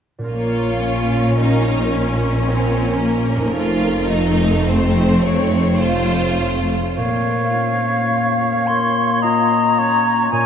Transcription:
0.19 3.59 A#2 soft
0.19 3.57 C#4 soft
0.23 3.44 F4 soft
0.23 3.55 A#4 soft
0.28 3.49 A#1 soft
0.28 3.50 A#2 soft
0.28 0.82 A#3 soft
0.28 1.34 F4 soft
0.28 1.35 C#5 soft
0.86 2.43 C#4 soft
1.38 1.92 D#4 soft
1.38 2.44 A#4 soft
1.91 3.53 C#4 soft
2.45 3.00 C4 soft
2.45 4.60 A#4 soft
3.00 3.53 A#3 soft
3.36 6.93 F2 soft
3.41 6.95 D#4 soft
3.45 7.35 F4 soft
3.50 6.77 F2 soft
3.50 7.00 A4 soft
3.54 6.77 F1 soft
3.54 5.76 A3 soft
3.54 4.08 F4 soft
4.09 4.64 D#4 soft
4.64 5.79 C4 soft
4.64 5.20 C5 medium
5.21 5.79 C#5 medium
5.77 6.74 A3 soft
5.77 6.77 F4 soft
5.77 6.76 C5 soft
6.97 10.31 A#2 soft
6.97 10.28 A#3 soft
6.97 9.18 C#5 soft
6.97 8.68 F5 soft
7.55 9.77 C#4 soft
8.11 9.23 F4 soft
8.67 10.45 A#4 soft
8.67 9.23 C6 soft
9.22 10.37 F4 soft
9.22 9.80 D#5 soft
9.22 10.30 A#5 soft
9.79 10.45 C#4 soft
9.79 10.32 C#5 soft
10.31 10.45 A#2 soft
10.31 10.45 A#3 soft
10.31 10.45 C#5 soft
10.31 10.45 G#5 soft

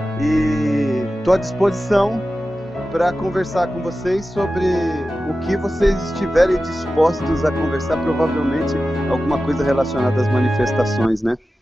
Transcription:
0.00 0.63 A2 soft
0.00 1.34 A2 soft
0.00 1.37 A2 soft
0.00 0.30 A3 soft
0.00 0.64 C#5 soft
0.00 1.77 C#5 soft
0.00 1.29 E5 medium
0.30 0.97 B3 soft
0.30 0.64 C#4 soft
0.64 2.01 C#4 soft
0.64 1.30 C#4 soft
0.64 1.33 C#4 soft
0.64 1.34 A4 soft
0.64 1.30 C#5 soft
0.99 1.66 B3 soft
1.32 2.00 B1 soft
1.32 2.79 B2 soft
1.32 2.73 B2 soft
1.32 2.01 B3 soft
1.32 2.73 F#4 soft
1.32 1.65 D#5 medium
1.68 2.36 B3 soft
1.68 2.00 C#5 medium
2.02 2.38 B3 soft
2.02 2.71 C#4 soft
2.02 3.13 C#4 soft
2.02 2.71 C#5 soft
2.38 2.76 A3 soft
2.38 2.78 B3 soft
2.74 3.52 C#2 soft
2.74 3.57 C#3 soft
2.74 3.55 C#3 soft
2.74 3.50 G#3 soft
2.74 3.14 G#3 soft
2.74 2.77 C#4 soft
2.74 3.53 E4 soft
2.74 2.77 C#5 soft
2.74 3.50 E5 soft
3.14 3.55 A3 soft
3.14 3.58 C#4 soft
3.14 3.58 C#5 soft
3.52 4.34 B1 soft
3.52 4.40 B2 soft
3.52 4.16 B2 soft
3.52 4.33 B3 soft
3.52 4.14 B3 soft
3.52 3.56 F#4 soft
3.52 4.16 F#4 soft
3.52 3.56 A4 soft
3.52 4.32 D#5 soft
3.96 4.40 F#4 soft
3.96 4.40 A4 soft
4.36 7.16 E2 soft
4.36 7.20 E2 soft
4.36 5.02 E2 soft
4.36 4.46 G#3 soft
4.36 9.95 G#3 soft
4.36 4.45 B3 soft
4.36 7.18 B3 soft
4.36 4.45 E4 soft
4.36 5.12 G#4 soft
4.36 5.11 G#5 medium
4.72 4.82 G#3 soft
4.72 5.45 B3 soft
4.72 4.82 B3 soft
4.72 4.80 E4 soft
5.09 5.73 E2 soft
5.09 6.23 B2 soft
5.09 5.17 G#3 soft
5.09 5.18 B3 soft
5.09 5.17 E4 soft
5.09 5.30 F#4 soft
5.09 9.01 G#4 soft
5.09 5.31 F#5 medium
5.29 5.47 E4 soft
5.29 5.47 E5 medium
5.45 5.53 G#3 soft
5.45 5.54 B3 soft
5.45 6.15 B3 soft
5.45 5.53 E4 soft
5.45 5.83 F#4 soft
5.45 5.81 F#5 medium
5.79 6.43 E2 soft
5.79 7.24 B2 soft
5.79 7.17 E3 soft
5.79 5.88 G#3 soft
5.79 5.88 B3 soft
5.79 7.17 B3 soft
5.79 5.87 E4 soft
5.79 6.88 E4 medium
5.79 6.47 G#4 soft
5.79 7.17 G#4 soft
5.79 6.86 E5 medium
6.14 6.23 G#3 soft
6.14 6.23 B3 soft
6.14 6.85 B3 soft
6.14 6.22 E4 soft
6.49 7.13 E2 soft
6.49 6.59 G#3 soft
6.49 6.59 B3 soft
6.49 6.57 E4 soft
6.49 6.86 B4 medium
6.85 6.93 G#3 soft
6.85 6.93 B3 soft
6.85 7.24 B3 soft
6.85 7.22 D#4 medium
6.85 6.94 E4 soft
6.85 7.91 G#4 medium
6.85 7.21 D#5 medium
7.20 9.94 E2 soft
7.20 8.60 E2 soft
7.20 7.83 E2 medium
7.20 7.29 G#3 soft
7.20 7.29 C#4 soft
7.20 7.91 C#4 medium
7.20 11.06 C#4 soft
7.20 7.29 E4 soft
7.20 7.92 C#5 medium
7.55 7.63 G#3 soft
7.55 7.64 C#4 soft
7.55 8.24 C#4 soft
7.55 7.64 E4 soft
7.90 8.53 E2 medium
7.90 9.02 E3 soft
7.90 7.99 G#3 soft
7.90 8.63 B3 medium
7.90 7.99 C#4 soft
7.90 9.29 E4 soft
7.90 8.00 E4 soft
7.90 8.26 F#4 medium
7.90 8.60 B4 medium
8.26 8.35 G#3 medium
8.26 9.63 C#4 soft
8.26 8.35 C#4 medium
8.26 8.61 E4 medium
8.26 8.34 E4 soft
8.59 9.22 E2 medium
8.59 10.01 E2 soft
8.59 8.68 G#3 medium
8.59 9.93 C#4 soft
8.59 8.68 C#4 soft
8.59 9.65 C#4 medium
8.59 9.94 E4 soft
8.59 8.69 E4 soft
8.59 9.94 G#4 soft
8.59 8.96 G#4 medium
8.59 9.62 C#5 medium
8.95 10.00 E3 soft
8.95 9.06 G#3 medium
8.95 9.05 C#4 soft
8.95 9.03 E4 soft
8.95 9.30 F#4 medium
9.29 9.90 E2 medium
9.29 9.40 G#3 soft
9.29 9.41 C#4 soft
9.29 9.37 E4 medium
9.29 10.01 E4 soft
9.29 9.97 E4 medium
9.64 9.74 G#3 medium
9.64 10.31 C#4 soft
9.64 9.74 C#4 medium
9.64 9.72 E4 medium
9.96 11.06 G#2 medium
9.96 10.59 G#2 medium
9.96 11.06 G#3 medium
9.96 10.08 G#3 medium
9.96 10.08 C#4 medium
9.96 10.06 D#4 medium
9.96 10.67 D#4 medium
9.96 11.03 G#4 medium
9.96 11.02 G#5 loud
10.31 10.42 G#3 medium
10.31 10.99 C#4 soft
10.31 10.42 C#4 soft
10.31 10.39 D#4 soft
10.66 11.06 G#2 medium
10.66 10.77 G#3 soft
10.66 10.76 C#4 soft
10.66 10.74 D#4 soft
10.66 11.06 D#4 soft
10.66 11.06 G#4 soft
10.66 11.02 G#4 medium
11.01 11.06 C#4 soft
11.01 11.06 D#4 soft
11.01 11.06 F#4 medium
11.01 11.06 B4 medium
11.01 11.06 F#5 medium

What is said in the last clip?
E estou à disposição para conversar com vocês sobre o que vocês estiverem dispostos a conversar, provavelmente alguma coisa relacionada às manifestações, né?